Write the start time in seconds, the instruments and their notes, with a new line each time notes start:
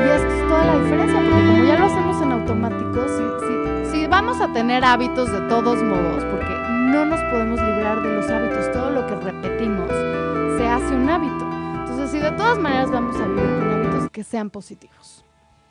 Already playing: upright bass E2, harp D4 E4 G4 A4, cello D4, clarinet C5
0.16 upright bass B1, harp E4, clarinet G4, frame drum
0.39 harp D4
0.62 upright bass E2, cello E4, harp G4, clarinet B4, frame drum
0.85 harp E4, clarinet A4
1.08 clarinet G4, harp A4
1.30 upright bass G2, harp G4, frame drum
1.54 harp E4, clarinet F4
1.76 upright bass E2, clarinet E4, harp G4, frame drum
2.00 harp G4
2.23 harp E4
2.46 upright bass G2, harp E4, frame drum
2.70 harp D4
2.94 upright bass E2, harp E4, clarinet B4
3.18 harp D4
3.41 harp E4, clarinet A4
3.64 upright bass B1, harp G4
3.88 harp E4, clarinet G4
4.11 upright bass E2, clarinet E4, harp G4
4.34 harp G4
4.57 clarinet D4, harp G4
4.80 upright bass B1, harp E4, clarinet E4
5.03 harp E4
5.26 upright bass E2, harp E4, clarinet G4
5.49 harp D4
5.72 harp E4, clarinet A4
5.95 upright bass B1, harp G4
6.18 harp E4, clarinet B4
6.41 upright bass E2, harp G4, clarinet E5
6.64 harp G4
6.87 harp G4, clarinet F5
7.11 upright bass B1, harp E4, clarinet E5
7.35 harp E4
7.57 upright bass E2, harp E4, clarinet E5
7.81 harp D4
8.04 harp E4, clarinet D5
8.27 upright bass B1, harp G4, clarinet D5
8.50 harp E4, clarinet C5
8.74 upright bass E2, harp G4, clarinet B4
8.98 harp G4
9.21 harp G4
9.43 upright bass B1, harp E4, clarinet A4
9.66 harp E4, clarinet G4
9.89 upright bass E2, harp E4, clarinet B4
10.13 harp D4
10.34 harp E4, clarinet A4
10.58 upright bass B1, harp G4, clarinet G4
10.81 harp E4, clarinet F4
11.04 upright bass E2, clarinet E4, harp G4
11.27 harp G4
11.51 harp G4
11.74 upright bass B1, harp E4
11.98 harp E4
12.20 upright bass E2, cello B3, harp E4, frame drum
12.45 harp D4
12.68 harp C4, frame drum
12.91 upright bass B1, harp D4, frame drum
13.14 clarinet F4, harp A4, frame drum
13.26 clarinet G4
13.37 upright bass E2, harp G4, clarinet B4, frame drum
13.60 harp E4, clarinet A4
13.83 harp D4, clarinet G4, frame drum
14.01 clarinet F4